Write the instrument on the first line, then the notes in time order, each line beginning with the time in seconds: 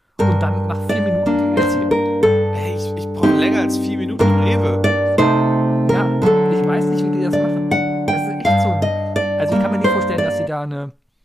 nylon-string guitar
0.19 G2 A#4
0.89 D5
1.26 A#3 D4
1.57 C5
1.91 A#4
2.23 G2 A4
3.23 C4 D#4 G4
4.19 G2 A#3 D4 A#4
4.84 D5
5.18 C3 A3 D#4 C5
5.89 A#4
6.22 D3 F#3 D4
6.26 A4
7.33 D5
7.71 F#5
8.08 G5
8.45 G2 F5
8.82 D#5
9.16 D5
9.52 G3 A#3
9.84 C5
10.18 D5